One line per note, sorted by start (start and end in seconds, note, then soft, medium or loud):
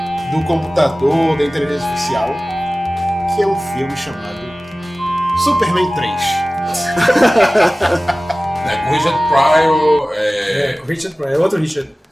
0.00 0.38 F2 soft
0.00 1.00 C3 soft
0.00 1.62 F3 medium
0.00 0.87 G5 medium
0.38 2.85 F2 medium
1.00 3.46 C3 medium
1.62 2.23 F3 medium
1.81 2.10 G#5 medium
2.09 2.22 A#5 medium
2.21 4.09 F3 soft
2.21 2.50 G#5 medium
2.49 4.04 G5 medium
2.85 5.32 F2 medium
3.47 5.95 C3 medium
4.09 4.72 F3 soft
4.72 6.57 F3 medium
4.99 5.80 C6 medium
5.33 7.81 F2 medium
5.78 5.90 A#5 medium
5.90 6.23 G#5 medium
5.95 8.43 C3 medium
6.23 6.52 G5 medium
6.52 6.78 G5 medium
6.57 7.19 F3 medium
6.77 7.68 F5 medium
7.19 9.04 F3 medium
7.81 9.99 F2 medium
8.35 8.70 G5 medium
8.44 9.99 C3 medium
8.69 8.98 G#5 medium
8.97 9.05 A#5 loud
9.03 9.66 F3 medium
9.03 9.12 C6 medium
9.11 9.99 A#5 loud
9.66 9.99 F3 medium